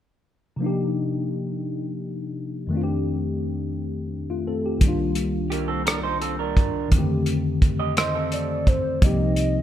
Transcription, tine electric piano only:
0.56 2.65 C3 medium
0.56 2.66 F3 soft
0.60 2.67 A#3 soft
0.60 2.68 D4 medium
0.60 2.69 D#4 soft
0.66 2.70 G4 medium
2.67 4.75 F2 medium
2.67 4.76 D#3 medium
2.67 4.08 A3 medium
2.73 4.09 C4 soft
2.73 4.10 D4 soft
2.73 2.80 F4 soft
2.83 4.15 G4 medium
4.30 4.46 A3 soft
4.30 4.46 F4 soft
4.47 4.64 C4 soft
4.47 4.63 A4 soft
4.66 4.98 G4 soft
4.78 6.86 C2 medium
4.78 6.87 D#3 medium
4.82 6.88 G3 medium
4.82 6.89 A#3 medium
4.82 6.90 D4 medium
4.88 6.91 F4 medium
6.88 8.96 F2 medium
6.88 8.97 D#3 medium
6.92 9.00 D3 medium
6.92 6.98 G#3 soft
6.92 8.99 C4 medium
6.98 9.02 A3 medium
6.98 9.01 G4 medium
9.01 9.62 F3 medium
9.01 9.62 A#3 medium
9.01 9.62 C4 medium
9.01 9.62 D#4 medium
9.06 9.62 G4 medium

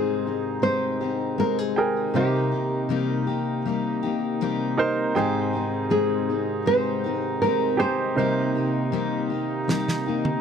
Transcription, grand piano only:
0.00 0.21 G#2 soft
0.00 0.56 G#4 medium
0.00 0.56 C5 medium
0.00 0.55 G5 medium
1.76 2.13 G#4 medium
1.76 2.14 A#4 medium
1.76 2.13 G5 medium
2.14 3.24 C3 soft
2.14 3.58 D#4 medium
2.14 3.58 A#4 soft
2.14 3.58 C5 medium
4.77 5.14 D#4 medium
4.77 5.14 A#4 medium
4.77 5.14 C5 medium
5.15 6.25 G#2 medium
5.15 6.59 G#4 medium
5.15 6.59 C5 medium
5.15 6.58 G5 medium
7.77 8.14 G4 medium
7.77 8.15 G#4 medium
7.77 8.15 C5 medium
8.15 9.26 C3 soft
8.15 9.60 D#4 soft
8.15 9.60 A#4 soft
8.15 9.61 C5 medium

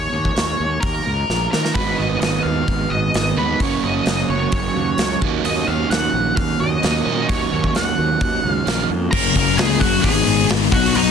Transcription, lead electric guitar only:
0.00 0.78 C#5 medium
0.81 1.50 A#4 medium
1.52 1.74 A#4 medium
1.75 1.99 B4 medium
1.98 2.19 D#5 medium
2.20 2.43 D#5 medium
2.43 2.91 F5 medium
2.90 3.34 D#5 medium
3.38 3.62 B4 medium
3.61 3.84 C#5 medium
3.84 4.30 D#5 medium
4.30 5.18 C#5 medium
5.45 5.69 D#5 medium
5.67 5.90 F5 medium
5.90 6.36 F#5 medium
6.36 6.58 F5 medium
6.60 7.28 D#5 medium
7.29 7.72 C#5 medium
7.76 8.49 F#5 medium
8.49 8.87 F5 medium
9.11 9.55 A#4 medium
9.11 9.59 A#5 loud
9.57 9.80 G#4 medium
9.57 9.80 G#5 medium
9.80 10.03 F#4 medium
9.80 10.02 F#5 medium
10.02 10.47 G#4 medium
10.02 10.45 G#5 medium
10.72 10.94 F#4 medium
10.72 10.97 F#5 loud
10.96 11.11 D#4 medium
10.96 11.11 D#5 loud

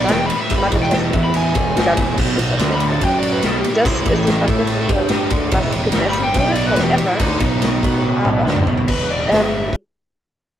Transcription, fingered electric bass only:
0.09 0.29 E1 medium
0.51 0.71 G1 loud
0.72 1.11 E1 loud
1.14 1.53 E2 loud
1.55 1.75 E1 medium
1.78 1.97 G1 medium
1.97 2.17 E1 medium
2.18 2.37 B1 loud
2.38 2.58 B1 medium
2.59 2.98 D2 loud
3.02 3.41 F#2 medium
3.42 3.62 B1 medium
3.85 4.04 C2 loud
4.06 4.45 A1 loud
4.48 4.87 A2 loud
4.89 5.28 G2 medium
5.31 5.51 D2 loud
5.52 5.72 E1 loud
5.76 5.94 E1 loud
5.96 6.34 G1 loud
6.35 6.75 B1 loud
6.78 6.97 E1 loud
7.20 7.39 D2 loud
7.41 7.80 B1 loud
7.83 8.22 B2 loud
8.25 8.44 B1 medium
8.46 8.66 D2 loud
8.66 8.86 B1 loud
8.89 9.08 E1 medium
9.09 9.28 E1 medium
9.29 9.69 G1 medium
9.73 9.76 B1 medium

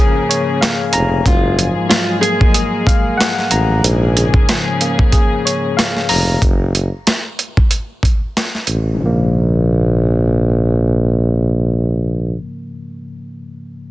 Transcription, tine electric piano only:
0.00 1.26 G#2 medium
0.00 1.26 C#3 medium
0.00 1.26 F3 medium
0.00 1.26 A#3 medium
0.00 1.26 G#4 loud
0.29 1.26 C#5 medium
0.61 1.26 F5 medium
0.93 1.26 A#5 loud
1.28 3.84 G#2 loud
1.58 3.84 F3 medium
1.90 3.83 F#3 medium
2.23 3.84 A#3 medium
2.54 3.84 G#4 loud
2.87 3.84 F5 loud
3.18 3.83 F#5 loud
3.51 3.84 A#5 medium
3.85 6.42 G#2 medium
4.16 6.42 C#3 medium
4.49 6.42 F3 medium
4.81 6.42 A#3 medium
5.12 6.42 G#4 loud
5.45 6.42 C#5 medium
5.77 6.42 F5 medium
6.09 6.42 A#5 loud
8.94 12.56 G#2 medium
8.94 12.60 C#3 medium
9.02 12.64 F3 medium
9.06 12.68 A#3 medium

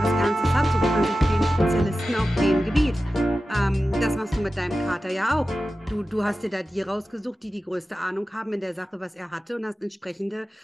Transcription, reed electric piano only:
0.04 0.23 F4 medium
0.04 0.23 A4 medium
0.04 0.23 C5 medium
0.04 0.23 F5 loud
0.81 1.01 F4 loud
0.81 1.01 A4 medium
0.81 1.01 C5 medium
0.81 1.02 F5 loud
1.41 1.48 C5 soft
1.41 1.48 F5 soft
1.59 1.78 F4 medium
1.59 1.79 A4 medium
1.59 1.79 C5 medium
1.59 1.79 F5 loud
2.36 2.56 F4 loud
2.36 2.56 A#4 medium
2.36 2.57 D5 medium
2.36 2.57 F5 medium
3.14 3.34 F4 medium
3.14 3.34 A#4 medium
3.14 3.34 D5 medium
3.14 3.35 F5 medium
3.92 4.12 F4 medium
3.92 4.12 A#4 loud
3.92 4.12 D5 medium
3.92 4.12 F5 loud
4.70 4.90 F4 loud
4.70 4.90 A#4 medium
4.70 4.90 D5 medium
4.70 4.90 F5 loud
5.48 5.67 F4 medium
5.48 5.68 A4 medium
5.48 5.68 C5 medium
5.48 5.68 F5 loud
6.26 6.46 F4 medium
6.26 6.46 A4 medium
6.26 6.46 C5 medium
6.26 6.46 F5 medium
7.04 7.23 F4 medium
7.04 7.23 A4 medium
7.04 7.24 C5 medium
7.04 7.24 F5 loud
7.62 7.70 C5 soft
7.62 7.70 F5 soft
7.82 8.01 F4 medium
7.82 8.01 A4 medium
7.82 8.02 C5 medium
7.82 8.02 F5 loud

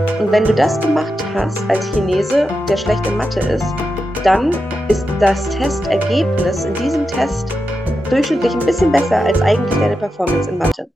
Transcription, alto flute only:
0.00 0.24 B4 loud
0.26 0.61 A4 loud
0.64 1.71 G4 medium
5.30 5.81 G4 medium
5.84 6.23 D5 loud
6.21 6.58 C5 loud
6.59 7.46 A#4 medium
8.27 8.77 F4 loud
8.82 8.88 C5 medium
9.00 9.06 B4 loud
9.19 9.56 A4 loud
9.55 9.72 B4 loud
9.73 9.84 B4 medium
10.29 10.40 B4 medium
10.65 10.72 B4 medium

